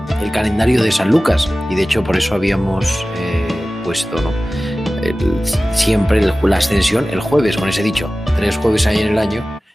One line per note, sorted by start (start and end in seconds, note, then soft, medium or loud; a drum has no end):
0.00 0.11 D5 medium
0.07 0.51 D2 medium
0.07 0.75 D3 medium
0.07 2.82 A3 medium
0.07 0.77 D4 medium
0.07 0.77 F#4 medium
0.07 0.80 A4 medium
0.07 kick loud
0.07 closed hi-hat medium
0.11 0.81 F#5 medium
0.44 closed hi-hat medium
0.61 1.16 F#2 medium
0.61 kick medium
0.77 1.11 D3 medium
0.77 1.12 D4 medium
0.77 1.12 F#4 medium
0.77 1.12 A4 medium
0.77 snare loud
0.77 closed hi-hat medium
0.81 1.11 D5 medium
1.12 1.47 F#4 soft
1.12 1.47 A4 soft
1.12 closed hi-hat medium
1.16 1.47 D4 soft
1.16 2.15 D5 medium
1.29 1.43 D2 medium
1.29 kick medium
1.46 2.29 D2 medium
1.46 1.81 D3 medium
1.46 1.81 D4 medium
1.46 1.82 F#4 medium
1.46 closed hi-hat medium
1.51 1.81 A4 medium
1.80 2.49 A4 soft
1.80 closed hi-hat medium
1.84 2.50 D4 soft
1.84 2.49 F#4 medium
2.13 2.81 B4 medium
2.13 snare loud
2.13 closed hi-hat medium
2.47 2.75 A#1 medium
2.47 2.83 F#4 soft
2.47 2.83 A4 medium
2.47 closed hi-hat medium
2.52 2.84 D4 soft
2.81 3.24 A1 loud
2.81 3.50 A2 medium
2.81 5.52 E3 medium
2.81 3.48 A3 medium
2.81 3.50 B3 medium
2.81 3.49 C#4 medium
2.81 3.50 E4 medium
2.81 3.49 C#5 medium
2.81 kick loud
2.81 closed hi-hat medium
3.16 closed hi-hat medium
3.33 4.03 A1 medium
3.33 kick medium
3.48 3.83 A3 medium
3.48 3.85 B3 medium
3.48 3.84 C#4 medium
3.48 3.84 E4 medium
3.48 4.14 C#5 medium
3.48 snare loud
3.48 closed hi-hat medium
3.84 4.20 B3 soft
3.84 4.19 E4 medium
3.84 closed hi-hat medium
3.89 4.19 C#4 soft
4.17 4.45 A1 medium
4.17 4.52 A3 medium
4.17 4.53 C#4 soft
4.17 4.80 B4 medium
4.17 closed hi-hat medium
4.21 4.53 B3 medium
4.21 4.52 E4 medium
4.51 5.07 C#2 medium
4.51 5.20 B3 medium
4.51 5.18 E4 soft
4.51 closed hi-hat medium
4.56 5.21 C#4 soft
4.78 4.86 A4 medium
4.86 5.53 B4 medium
4.86 snare loud
4.86 closed hi-hat medium
5.19 5.48 A1 medium
5.19 5.54 B3 soft
5.19 5.55 C#4 soft
5.19 5.54 E4 medium
5.19 kick medium
5.19 closed hi-hat medium
5.53 5.96 A1 medium
5.53 6.22 A2 medium
5.53 8.24 E3 medium
5.53 6.22 A3 medium
5.53 6.23 B3 medium
5.53 6.22 C#4 medium
5.53 6.21 E5 medium
5.53 kick loud
5.53 closed hi-hat medium
5.57 6.24 E4 medium
5.71 snare soft
5.88 closed hi-hat medium
6.06 6.61 C#2 medium
6.06 kick medium
6.22 6.57 A3 medium
6.22 6.57 B3 medium
6.22 6.57 C#4 medium
6.22 6.55 E4 medium
6.22 6.54 E5 medium
6.22 snare loud
6.22 closed hi-hat medium
6.56 6.90 B3 soft
6.56 6.90 C#4 soft
6.56 6.91 E4 medium
6.56 7.56 C#5 medium
6.56 closed hi-hat medium
6.74 6.87 A1 medium
6.74 kick medium
6.89 7.73 A1 medium
6.89 7.24 A3 soft
6.89 7.25 B3 medium
6.89 7.25 C#4 medium
6.89 closed hi-hat medium
6.93 7.24 E4 medium
7.24 7.93 B3 soft
7.24 7.92 E4 soft
7.24 closed hi-hat medium
7.29 7.94 C#4 soft
7.57 8.26 C#5 medium
7.57 snare loud
7.57 closed hi-hat medium
7.93 8.21 A1 medium
7.93 8.28 B3 soft
7.93 8.28 C#4 soft
7.93 8.27 E4 medium
7.93 closed hi-hat medium
8.27 8.69 D2 loud
8.27 8.94 D3 medium
8.27 9.60 A3 medium
8.27 8.95 D4 medium
8.27 8.96 F#4 medium
8.27 8.99 A4 medium
8.27 8.95 D5 medium
8.27 kick loud
8.27 closed hi-hat medium
8.47 snare soft
8.62 closed hi-hat medium
8.79 9.48 D2 medium
8.79 kick medium
8.95 9.29 D3 medium
8.95 9.30 D4 medium
8.95 9.31 F#4 medium
8.95 9.30 A4 medium
8.95 9.60 D5 medium
8.95 snare loud
8.95 closed hi-hat medium
9.30 9.60 D4 soft
9.30 9.60 F#4 soft
9.30 9.60 A4 soft
9.30 closed hi-hat medium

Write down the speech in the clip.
el calendario de San Lucas y de hecho por eso habíamos eh, puesto ¿no? El- siempre el- la ascensión el jueves, con ese dicho. Tres jueves hay en el año